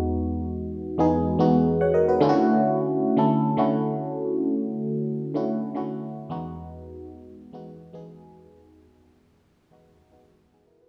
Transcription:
X:1
M:4/4
L:1/16
Q:1/4=110
K:Edor
V:1 name="FM electric piano"
z12 z [cf] [_B^d] [F=B]- | [FB] z12 z3 | z16 | z16 |
z12 z [^D^G] [E_B] [F=B] |]
V:2 name="FM electric piano"
z6 z [E,,^G,B,^D^G]2 z [E,,G,B,DF]3 z3 | [D,A,CE=F^F]6 z [D,A,CEA]2 z [D,A,CEF]6 | z6 z [D,A,CEF]2 z [D,A,CEF]3 z [E,,^G,B,^DF]2- | [E,,^G,B,^DF]4 z3 [E,,G,B,DF]2 z [E,,G,B,D^G]6 |
z6 z [E,,^G,B,^DF]2 z [E,,G,B,DF]3 z3 |]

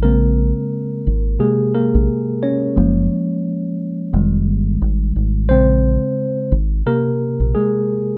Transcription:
X:1
M:4/4
L:1/16
Q:"Swing 16ths" 1/4=88
K:Ab
V:1 name="Tine electric piano"
[B,B]8 [A,A]2 [B,B]4 [Dd]2- | [Dd]6 z8 z2 | c6 z2 [B,B]4 [A,A]4 |]
V:2 name="Tine electric piano" clef=bass
[D,A,C]2 z6 [C,B,G]2 z6 | [F,A,B,]8 [E,G,A,]2 z6 | [D,A,C]6 z2 [C,G]6 z2 |]
V:3 name="Fingered electric bass" clef=bass
B,,,3 z3 A,,,2 z3 B,,, z4 | _G,,,2 z6 F,,,2 =G,,,2 A,,,2 A,,,2 | B,,,3 z3 A,,,2 z3 B,,, z4 |]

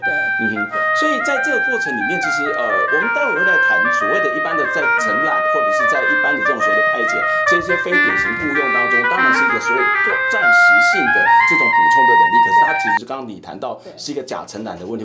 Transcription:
X:1
M:4/4
L:1/16
Q:1/4=92
K:Eb
V:1 name="Oboe"
g3 f e3 f g3 a (3g2 f2 e2 | d c B2 c3 d e3 d c B e2 | e3 d c3 d e3 f (3e2 d2 c2 | D G F2 G3 _c =C B A B A G =c2 |
f3 g a b c'2 b6 g b |]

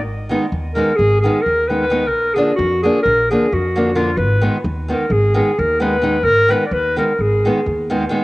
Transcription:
X:1
M:9/8
L:1/16
Q:3/8=87
K:none
V:1 name="Clarinet"
z6 _B2 _A2 A2 B2 _c4 | _B2 _A2 _G2 A2 B2 A2 G4 F2 | _c3- c/2 z2 z/2 _B2 _A2 A2 B2 c4 | _B2 _c3/2 d/2 c2 B2 _A6 z4 |]
V:2 name="Nylon-string guitar"
z2 [_E,_A,_C_E]2 z2 [E,A,CE]2 z2 [E,A,CE]2 z2 [E,A,CE]2 [E,A,CE]2 | z2 [D,F,_B,D]2 z2 [D,F,B,D]2 z2 [D,F,B,D]2 z2 [D,F,B,D]2 [D,F,B,D]2 | z2 [_E,_A,_C_E]2 z2 [E,A,CE]2 z2 [E,A,CE]2 z2 [E,A,CE]2 [E,A,CE]2 | z2 [_E,_A,_C_E]2 z2 [E,A,CE]2 z2 [E,A,CE]2 z2 [E,A,CE]2 [E,A,CE]2 |]
V:3 name="Upright bass" clef=bass
_A,,,4 _E,,4 A,,,4 E,,6 | _B,,,4 F,,4 B,,,4 F,,6 | _A,,,4 _E,,4 A,,,4 E,,6 | _A,,,4 _E,,4 A,,,4 E,,6 |]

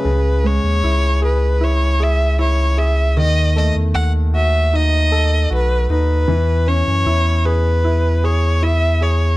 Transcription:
X:1
M:4/4
L:1/16
Q:1/4=77
K:C#m
V:1 name="Violin"
B2 c4 B2 c2 e2 c2 e2 | d2 d2 f2 e2 d4 B2 B2- | B2 c4 B4 c2 e2 c2 |]
V:2 name="Grand piano"
C,2 G,2 E2 G2 E2 G2 E2 G2 | D,2 A,4 F2 D2 A2 F2 D2 | E,2 C2 E2 G2 E2 G2 E2 G2 |]
V:3 name="Sub bass" clef=bass
C,,3 D,, C,,12 | D,,3 E,, D,,8 B,,,2 D,,2 | E,,3 F,, E,,12 |]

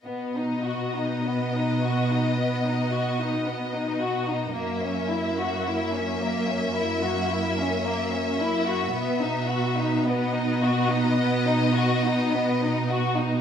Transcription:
X:1
M:4/4
L:1/16
Q:1/4=54
K:B
V:1 name="Violin section"
d16 | e16- | e4 d12 |]
V:2 name="Violin section"
B, D F D B, D F D B, D F D B, D F D | A, C E F E C A, C E F E C A, C E F | B, D F D B, D F D B, D F D B, D F D |]
V:3 name="Viola section"
B,16 | A,16 | B,16 |]
V:4 name="Cello section" clef=bass
B,,16 | F,,16 | B,,16 |]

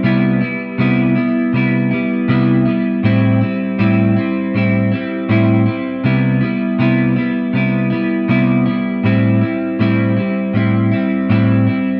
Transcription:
X:1
M:4/4
L:1/8
Q:"Swing 16ths" 1/4=80
K:Am
V:1 name="Clean electric guitar"
[C,G,B,E] [G,B,E] [C,G,B,E] [G,B,E] [C,G,B,E] [G,B,E] [C,G,B,E] [G,B,E] | [A,,G,CE] [G,CE] [A,,G,CE] [G,CE] [A,,G,CE] [G,CE] [A,,G,CE] [G,CE] | [C,G,B,E] [G,B,E] [C,G,B,E] [G,B,E] [C,G,B,E] [G,B,E] [C,G,B,E] [G,B,E] | [A,,G,CE] [G,CE] [A,,G,CE] [G,CE] [A,,G,CE] [G,CE] [A,,G,CE] [G,CE] |]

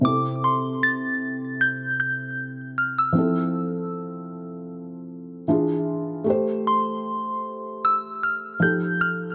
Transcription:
X:1
M:4/4
L:1/16
Q:"Swing 16ths" 1/4=77
K:C
V:1 name="Synth bell"
d'2 c'2 a'4 g'2 g'4 f' e'- | e'4- e' z8 z3 | z2 c'6 e'2 f'2 g'2 f'2 |]
V:2 name="Felt piano"
[C,CEA]16 | [F,CEA]12 [E,DF^G]4 | [A,GAc]12 [F,_EGA]4 |]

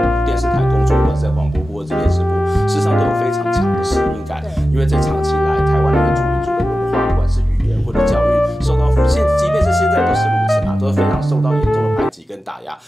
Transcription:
X:1
M:4/4
L:1/8
Q:"Swing" 1/4=119
K:Bb
V:1 name="Flugelhorn"
F F G G z4 | G3 F2 F G G | z4 G3 F- | F F G G z3 ^c |
d F A c d e f ^f | g e z3 A A G |]
V:2 name="Upright piano"
z3 [B,CDFA] z3 [_A,CEFG] | z3 [_A,CDFG] z3 [B,CEFG] | z3 [B,CEFG] z3 [B,CDEA] | z3 [A,CEFG] z3 [B,CDFA] |
z3 [B,CDFA] z3 [A,CEGc] | z3 [CDE^FA] z3 [D,C=E=FGA] |]
V:3 name="Upright bass" clef=bass
B,,,2 C,,2 D,,2 E,,2 | F,,2 _A,,2 B,,2 (3G,, F,, D,, | E,,2 D,,2 E,,2 D,,2 | C,, z B,,,2 F,,,2 (3A,,, F,,, E,,, |
B,,,2 C,,2 D,,2 F,,2 | A,,2 G,,2 D,2 A,, z |]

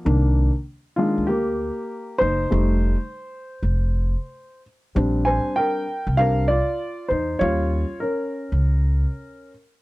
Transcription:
X:1
M:4/4
L:1/16
Q:"Swing 16ths" 1/4=98
K:Cm
V:1 name="Upright piano"
z6 [A,F]2 [B,G]6 [Ec]2- | [Ec]12- [Ec]2 z2 | z2 [ca]2 [Bg]4 [Bf]2 [Fd]4 [Ec]2 | _d4 [_DB]8- [DB]2 z2 |]
V:2 name="Upright piano"
[E,B,D]2 z4 [E,B,D]2 z8 | [G,=A,E]2 z12 z2 | [G,CD]6 z2 [G,CD]2 z6 | [G,_DF]2 z12 z2 |]
V:3 name="Upright bass" clef=bass
C,,3 z4 D,,4 z3 _G,,,2 | F,,,3 z4 F,,,4 z4 z | B,,,3 z4 C,,4 z3 =E,,2 | E,,3 z4 _D,,4 z4 z |]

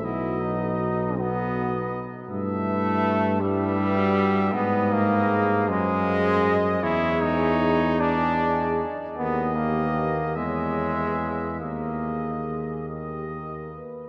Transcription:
X:1
M:6/8
L:1/16
Q:3/8=52
K:Em
V:1 name="Cornet"
^d6 d4 z2 | e6 e6 | [K:G#m] d6 d6 | c6 =d4 z2 |
d6 e6 | d6 d4 z2 |]
V:2 name="French horn section"
B6 B6 | B6 B6 | [K:G#m] B6 ^B6 | G6 G6 |
A3 B3 c3 B3 | A6 =G2 A2 B2 |]
V:3 name="Euphonium"
F6 F4- F z | E6 E3 F3 | [K:G#m] G6 G6 | G6 G4- G z |
=G6 ^G6 | G6 =G4 z2 |]
V:4 name="Trombone"
E2 ^D4 B,4 z2 | A,6 G,6 | [K:G#m] B,2 A,4 G,6 | E2 D4 =D4 z2 |
B,2 A,4 G,6 | A,6 z6 |]
V:5 name="Tuba" clef=bass
B,,,8- B,,,2 z2 | G,,12 | [K:G#m] G,,6 F,,6 | E,,8- E,,2 z2 |
D,,6 E,,6 | D,,8- D,,2 z2 |]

